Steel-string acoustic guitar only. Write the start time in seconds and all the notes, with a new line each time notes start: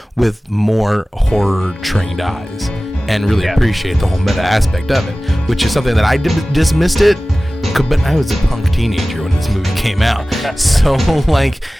1.26 A2 E3 A3 C#4 A4
1.45 A3 C#4 A4
1.59 E3 A3 C#4 A4
1.78 A3 C#4 A4
1.93 A2 E3 A3 C#4 A4
2.12 A3 C#4 A4
2.27 E3 A3 C#4 A4
2.46 A3 C#4 A4
2.60 A2 E3 A3 C#4 A4
2.79 A3 C#4 A4
2.93 E3 A3 C#4 A4
3.13 A3 C#4 A4
3.27 A2 E3 A3 C#4 A4
3.47 A3 C#4 A4
3.61 E3 A3 C#4 A4
3.80 A3 C#4 A4
3.93 A2 E3 A3 C#4 A4
4.13 A3 C#4 A4
4.27 A2 E3 A3 C#4 A4
4.47 A3 C#4 A4
4.61 E3 A3 C#4 A4
4.80 A3 C#4 A4
4.95 A2 E3 A3 C#4 A4
5.14 A3 C#4 A4
5.28 A2 E3 A3 C#4 A4
5.47 A3 C#4 A4
5.62 A2 E3 A3 C#4 A4
5.81 A3 C#4 A4
5.94 E3 A3 C#4 A4
6.14 A3 C#4 A4
6.28 A2 E3 A3 C#4 A4
6.48 A3 C#4 A4
6.62 A2 E3 A3 C#4 A4
6.82 A3 C#4 A4
6.95 A2 E3 A3 C#4 A4
7.15 A3 C#4 A4
7.29 E3 A3 C#4 A4
7.49 A3 C#4 A4
7.64 A2 E3 A3 C#4 A4
7.83 A3 C#4 A4
7.97 A2 E3 A3 C#4 A4
8.17 A3 C#4 A4
8.31 A2 E3 A3 C#4 A4
8.51 A3 C#4 A4
8.65 E3 A3 C#4 A4
8.83 A3 C#4 A4
8.98 A2 E3 A3 C#4 A4
9.17 A3 C#4 A4
9.32 D3 A3 D4 F#4
9.50 A3 D4 F#4
9.64 D3 A3 D4 F#4
9.84 A3 D4 F#4
9.98 D3 A3 D4 F#4
10.18 A3 D4 F#4
10.32 D3 A3 D4 F#4
10.50 A3 D4 F#4
10.64 D3 A3 C4 F4
10.83 A3 C4 F4
10.97 D3 A3 C4 F4
11.16 A3 C4 F4
11.31 D3 A3 C4 F4